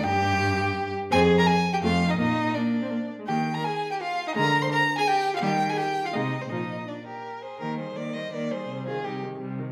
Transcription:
<<
  \new Staff \with { instrumentName = "Violin" } { \time 3/4 \key ees \major \tempo 4 = 167 g''2~ g''8 r8 | aes''8. bes''16 aes''8. g''16 f''8. ees''16 | ees''4 d''4. r8 | g''8. bes''16 aes''8. g''16 f''8. ees''16 |
bes''8. c'''16 bes''8. aes''16 g''8. f''16 | g''8. aes''16 g''8. f''16 ees''8. c''16 | ees''4 d''8 g'4 aes'8 | g'8 aes'8 bes'8 c''8 bes'8 aes'8~ |
aes'8 f'8 ees'8 r4. | }
  \new Staff \with { instrumentName = "Violin" } { \time 3/4 \key ees \major g'2~ g'8 r8 | aes'8. bes'16 aes'8. g'16 f'8. ees'16 | ees'4 d'4. r8 | g'8. bes'16 aes'8. g'16 f'8. ees'16 |
bes'8. c''16 bes'8. aes'16 g'8. f'16 | g'8. aes'16 g'8. f'16 ees'8. c'16 | ees'4 d'8 bes'4 c''8 | bes'8 c''8 d''8 ees''8 d''8 c''8~ |
c''8 aes'8 g'8 r4. | }
  \new Staff \with { instrumentName = "Viola" } { \clef bass \time 3/4 \key ees \major g'2~ g'8 r8 | c'8 r4. a8 r8 | bes8 r8 bes8. c'16 bes8. aes16 | bes8 r2 r8 |
aes8 r2 r8 | g8 r4. aes8 r8 | f8 r2 r8 | bes8 g8 bes8 g8 bes8 g8 |
g8 ees8 g8 ees8 g8 ees8 | }
  \new Staff \with { instrumentName = "Cello" } { \clef bass \time 3/4 \key ees \major g,2~ g,8 r8 | f,4 r4 f,4 | bes,4 r2 | ees4 r2 |
d4 r2 | ees4 r4 c4 | bes,4 r2 | ees4 ees4 ees4 |
c4 c4 c4 | }
>>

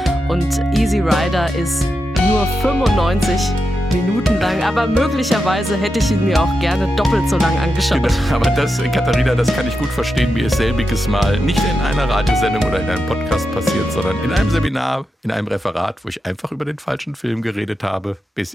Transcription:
<<
  \new Staff \with { instrumentName = "Grand piano" } { \time 6/8 \key ees \minor \tempo 4. = 57 f''4. des''4. | ges''4 aes''8 ges''4 r8 | ees''4 des''8 ees''4. | aes''4 bes''8 aes''4 r8 |
f''4 dis''8 dis''4 r8 | des''4 r8 aes''4 ges''8 | ees''4 des''8 des''4. | }
  \new Staff \with { instrumentName = "Clean electric guitar" } { \time 6/8 \key ees \minor des8 des'8 f'8 des''8 des'8 f'8 | ges16 aes'16 bes'16 aes'16 des'16 aes'16 ges16 aes'16 bes'16 aes'16 des'16 aes'16 | ees16 ees'16 bes'16 ees'16 des'16 ees'16 ees16 ees'16 bes'16 ees'16 des'16 ees'16 | des16 f'16 bes'16 f'16 des'16 f'16 des16 f'16 bes'16 f'16 des'16 f'16 |
b,16 dis'16 b'16 dis'16 b16 dis'16 b,16 dis'16 b'16 dis'16 b16 dis'16 | ges16 aes'16 bes'16 aes'16 des'16 aes'16 ges16 aes'16 bes'16 aes'16 des'16 aes'16 | ees16 ees'16 bes'16 ees'16 des'16 ees'16 ees16 ees'16 bes'16 ees'16 des'16 ees'16 | }
  \new Staff \with { instrumentName = "Upright bass" } { \clef bass \time 6/8 \key ees \minor des,2. | ges,,4 ges,,4. bes,,8 | ees,4 ees,4. aes,,8 | des,4 des,4. ges,,8 |
b,,4 b,,4. des,8 | ges,,4 ges,,4. bes,,8 | ees,4 ees,4. aes,,8 | }
  \new DrumStaff \with { instrumentName = "Drums" } \drummode { \time 6/8 <hh bd>8 hh8 <hh bd>8 <hh sn>8 <hh sn>8 <hh bd>8 | <cymc bd>8 cymr8 <bd cymr sn>8 <cymr sn>8 cymr8 <bd cymr>8 | <bd cymr>8 cymr8 cymr8 <cymr sn>8 <cymr sn>8 <bd cymr>8 | <bd cymr>8 cymr8 <bd cymr sn>8 <cymr sn>8 cymr8 <bd cymr>8 |
<bd cymr>8 cymr8 <bd cymr>8 <cymr sn>8 <cymr sn>8 <bd cymr>8 | <bd cymr>8 cymr8 <bd cymr sn>8 <cymr sn>8 cymr8 <bd cymr>8 | <bd cymr>8 cymr8 cymr8 <cymr sn>8 cymr8 <bd cymr>8 | }
>>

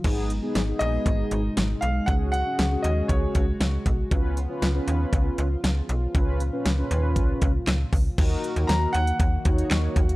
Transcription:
<<
  \new Staff \with { instrumentName = "Grand piano" } { \time 4/4 \key des \mixolydian \tempo 4 = 118 r4. ees''4. r8 f''8 | ges''8 ges''4 ees''8 des''4. r8 | r1 | r1 |
r4 bes''8 ges''2~ ges''8 | }
  \new Staff \with { instrumentName = "Analog polysynth" } { \time 4/4 \key des \mixolydian <ces' ees' aes'>8 r16 <ces' ees' aes'>16 r16 <ces' ees' aes'>4. r4 r16 | <des' ges' aes'>8 r16 <des' ges' aes'>16 r16 <des' ges' aes'>4. r4 r16 | <des' f' ces''>8 r16 <des' f' ces''>16 r16 <des' f' ces''>4. r4 r16 | <des' f' ces''>8 r16 <des' f' ces''>16 r16 <des' f' ces''>4. r4 r16 |
<ees' ges' bes'>4. r4 <ees' ges' des''>4 r8 | }
  \new Staff \with { instrumentName = "Analog synth pad" } { \time 4/4 \key des \mixolydian << { <ces ees'>1 | <des ges'>1 | <des f'>1~ | <des f'>1 |
<ees ges'>1 | } \\ { aes1~ | aes1 | ces'1 | bes,1 |
bes1 | } >> }
  \new Staff \with { instrumentName = "FM bass" } { \clef bass \time 4/4 \key des \mixolydian aes,,4 aes,,8 bes,,8 aes,,8 aes,,8 aes,,8 ces,8 | des,4 des,8 ees,8 des,8 des,8 des,8 ces,8 | des,4 des,8 ees,8 des,8 des,8 des,8 ces,8 | des,4 des,8 ees,8 des,8 des,8 des,8 des,8 |
ees,8 r16 ees,16 ees,8 ees,8 ees,8 ees,8 ees,8 ees,8 | }
  \new DrumStaff \with { instrumentName = "Drums" } \drummode { \time 4/4 <cymc hh bd>8 hh8 <hh sn>8 hh8 <hh bd>8 hh8 <hh sn>8 hh8 | <hh bd>8 hh8 <hh sn>8 hh8 <hh bd>8 <hh bd>8 <hh sn>8 <hh bd>8 | <hh bd>8 hh8 <hh sn>8 hh8 <hh bd>8 hh8 <hh sn>8 hh8 | <hh bd>8 hh8 <hh sn>8 hh8 <hh bd>8 <hh bd>8 <hc hh sn>8 <hho bd>8 |
<cymc hh bd>8 hh16 hh16 <hh sn>8 hh16 hh16 <hh bd>8 <hh bd>16 hh16 <hc hh sn>8 <hh bd>16 hh16 | }
>>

